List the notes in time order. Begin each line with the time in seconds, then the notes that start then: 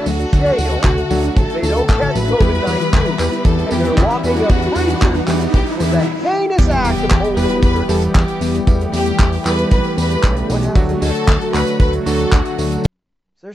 Already playing: F#3 A3 D4 F#4 A4 D5 A5, riser
0.06 D2 F#3 F#4 F#5, open hi-hat, tambourine
0.19 D4, closed hi-hat, tambourine
0.32 D2 D3 F#3 A3 D4 F#4 E5, kick, closed hi-hat, tambourine
0.45 D4, closed hi-hat, tambourine
0.58 D2 D3, open hi-hat, tambourine
0.71 D3, closed hi-hat, tambourine
0.84 D2 C3, kick, clap, closed hi-hat, tambourine
0.97 D3, closed hi-hat, tambourine
1.10 D2 F#3 A3 D4 F#4, open hi-hat, tambourine
1.24 D4, closed hi-hat, tambourine
1.37 A1 D3 A4 A5, kick, closed hi-hat, tambourine
1.50 D4, closed hi-hat, tambourine
1.63 D2 D3 A4 A5, open hi-hat, tambourine
1.76 D3, closed hi-hat, tambourine
1.88 A1 C3 A4 A5, kick, clap, closed hi-hat, tambourine
2.01 D3, closed hi-hat, tambourine
2.15 A1 F#3 B4 B5, open hi-hat, tambourine
2.28 D4, closed hi-hat, tambourine
2.41 E2 E3 G3 B3 E4 G4 B4 B5, kick, closed hi-hat, tambourine
2.54 E4, closed hi-hat, tambourine
2.67 E2 E3, open hi-hat, tambourine
2.80 E3, closed hi-hat, tambourine
2.93 E2 D3, kick, clap, closed hi-hat, tambourine
3.06 E3, closed hi-hat, tambourine
3.19 E2 G3 B3 E4 G4, clap, open hi-hat, tambourine
3.32 E4, closed hi-hat, tambourine
3.45 E2 E3 A4 A5, kick, closed hi-hat, tambourine
3.58 E4, closed hi-hat, tambourine
3.71 E2 E3 G3 B3 E4 G4 G5, open hi-hat, tambourine
3.84 E3, closed hi-hat, tambourine
3.97 E2 D3 E4 E5, kick, clap, closed hi-hat, tambourine
4.10 E3, closed hi-hat, tambourine
4.23 E2 G3 F#4 F#5, open hi-hat, tambourine
4.36 E4, closed hi-hat, tambourine
4.49 E2 E3 G3 B3 E4 B4 F#5, kick, closed hi-hat, tambourine
4.62 E4, closed hi-hat, tambourine
4.75 E2 E3, open hi-hat, tambourine
4.89 E3, closed hi-hat, tambourine
5.01 E2 D3, kick, clap, closed hi-hat, tambourine
5.15 E3, closed hi-hat, tambourine
5.28 E2 G3 B3 E4 G4, clap, open hi-hat, tambourine
5.41 E4, closed hi-hat, tambourine
5.54 B1 E3 G4 G5, kick, closed hi-hat, tambourine
5.66 E4, closed hi-hat, tambourine
5.80 E2 E3 E4 E5, open hi-hat, tambourine
5.92 E3, closed hi-hat, tambourine
6.58 E2 E3 G3 B3 E4 G4, kick, closed hi-hat, crash, tambourine, impact
6.71 closed hi-hat, tambourine
6.84 E2 G4 G5, open hi-hat, tambourine
6.98 closed hi-hat, tambourine
7.10 E2, kick, clap, closed hi-hat, tambourine
7.24 closed hi-hat, tambourine
7.37 E2 G3 B3 E4 G4 B4 B5, open hi-hat, tambourine
7.49 closed hi-hat, tambourine
7.62 E2 B4 B5, kick, closed hi-hat, tambourine
7.76 closed hi-hat, tambourine
7.89 E2 G3 B3 E4 G4 A4 A5, open hi-hat, tambourine
8.01 closed hi-hat, tambourine
8.15 E2 G4 G5, kick, clap, closed hi-hat, tambourine
8.28 closed hi-hat, tambourine
8.41 E2, open hi-hat, tambourine
8.54 closed hi-hat, tambourine
8.67 E2 G3 A3 B3 E4 G4, kick, closed hi-hat, tambourine
8.79 closed hi-hat, tambourine
8.93 E2 G4 G5, open hi-hat, tambourine
9.06 closed hi-hat, tambourine
9.19 E2, kick, clap, closed hi-hat, tambourine
9.33 open hi-hat, tambourine
9.45 E2 G3 B3 E4 G4 B4 B5, clap, open hi-hat, tambourine
9.58 closed hi-hat, tambourine
9.71 B1 B4 B5, kick, closed hi-hat, tambourine
9.84 closed hi-hat, tambourine
9.97 E2 B4 B5, open hi-hat, tambourine
10.10 closed hi-hat, tambourine
10.23 B1, kick, clap, closed hi-hat, tambourine
10.37 closed hi-hat, tambourine
10.50 B1, open hi-hat, tambourine
10.62 closed hi-hat, tambourine
10.75 D2 D3 F#3 A3 D4 F#4, kick, closed hi-hat, tambourine
10.89 closed hi-hat, tambourine
11.02 D2 A4 A5, open hi-hat, tambourine
11.15 closed hi-hat, tambourine
11.28 D2, kick, clap, closed hi-hat, tambourine
11.41 closed hi-hat, tambourine
11.54 D2 F#3 A3 D4 F#4 B4 B5, clap, open hi-hat, tambourine
11.67 closed hi-hat, tambourine
11.80 D2 B4 B5, kick, closed hi-hat, tambourine
11.93 closed hi-hat, tambourine
12.06 D2 F#3 A3 D4 F#4 A4 A5, open hi-hat, tambourine
12.19 closed hi-hat, tambourine
12.32 D2 F#4 F#5, kick, clap, closed hi-hat, tambourine
12.45 closed hi-hat, tambourine
12.58 D2, open hi-hat, tambourine
12.72 closed hi-hat, tambourine